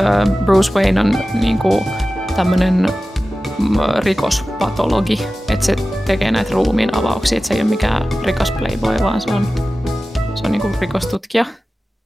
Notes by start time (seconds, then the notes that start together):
Already playing: B3 E4 F#4
0.00 B1 E5
0.08 E5
0.12 closed hi-hat, low conga
0.17 E5
0.24 B3 E4 B4 E5, kick, closed hi-hat
0.30 E5
0.38 E5
0.52 B3 E4 G#4, closed hi-hat, low conga
0.70 closed hi-hat
0.84 A1, kick, closed hi-hat
0.98 C#4 E4 A4
1.12 C#4 E4 F#4 G5, cross-stick, closed hi-hat, high conga
1.23 G5
1.28 A1 G5, closed hi-hat
1.37 G5
1.41 C#4 E4 A4 G5, kick, closed hi-hat
1.53 G5
1.58 G5, high conga
1.67 G5, closed hi-hat
1.72 G5, low conga
1.86 C#4 E4 A4 G5, closed hi-hat, high conga
1.95 G5
1.99 G5, kick, closed hi-hat
2.11 G5
2.15 C#4 E4 A4 G5
2.24 G5
2.29 E2 C#4 E4 A4 G5, cross-stick, closed hi-hat
2.44 E5, closed hi-hat, low conga
2.58 C#4 E4 A4, kick, closed hi-hat
2.87 C#4 E4 A4 D5, cross-stick, closed hi-hat, low conga
3.02 closed hi-hat
3.16 D2, kick, closed hi-hat
3.31 D4 F#4 A4
3.45 D4 F#4 A4, cross-stick, closed hi-hat, high conga
3.60 D2, closed hi-hat
3.74 D4 F#4 B4, kick, closed hi-hat, high conga
3.89 high conga
4.03 closed hi-hat, low conga
4.18 D4 F#4 A4, cross-stick, closed hi-hat, high conga
4.32 kick, closed hi-hat
4.47 D4 F#4 A4
4.61 A1 D4 F#4 A4, cross-stick, closed hi-hat
4.76 closed hi-hat, low conga
4.90 D4 F#4 C5, kick, closed hi-hat
5.05 high conga
5.18 D4 F#4 B4, closed hi-hat, low conga
5.34 closed hi-hat
5.48 G1 E5, kick, closed hi-hat
5.62 B3 D4 G4
5.77 B3 D4 G4, cross-stick, closed hi-hat, high conga
5.92 G1 D5, closed hi-hat
6.06 B3 D4 G4, kick, closed hi-hat
6.22 high conga
6.36 B4, closed hi-hat, low conga
6.44 B4
6.49 B3 D4 F#4 B4, closed hi-hat, high conga
6.59 B4
6.65 B4, kick, closed hi-hat
6.75 B4
6.80 B3 D4 G4 B4
6.93 D2 B3 D4 G4 A4, cross-stick, closed hi-hat
7.10 closed hi-hat, low conga
7.22 B3 D4 F#4, kick, closed hi-hat
7.52 B3 D4 G4, cross-stick, closed hi-hat, low conga
7.68 A4, closed hi-hat
7.82 E1 B4, kick, closed hi-hat
7.97 B3 E4 G#4
8.11 B3 E4 G#4, cross-stick, closed hi-hat, high conga
8.26 E1 D5, closed hi-hat
8.40 B3 E4 G#4 E5, kick, closed hi-hat
8.55 G#5, high conga
8.69 closed hi-hat, low conga
8.84 B3 E4 F#4 F#5, cross-stick, closed hi-hat, high conga
8.98 E5, kick, closed hi-hat
9.13 B3 E4 F#4
9.25 B1 B3 E4 G#4, cross-stick, closed hi-hat
9.30 G#5
9.43 closed hi-hat, low conga
9.54 B3 E4 G#4, kick, closed hi-hat
9.84 B3 E4 G#4, closed hi-hat, low conga
10.02 closed hi-hat
10.15 A1 E5, kick, closed hi-hat
10.28 C#4 E4 A4
10.43 C#4 E4 A4, cross-stick, closed hi-hat, high conga
10.59 A1 D5, closed hi-hat
10.73 C#4 E4 A4, kick, closed hi-hat
10.89 high conga
11.02 B4, closed hi-hat, low conga
11.11 B4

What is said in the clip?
Bruce Wayne on niin kuin tämmöinen mm, rikospatologi, että se tekee näitä ruumiin avauksia, että se ei ole mikään rikas playboy, vaan se on, se on niin kuin rikostutkija.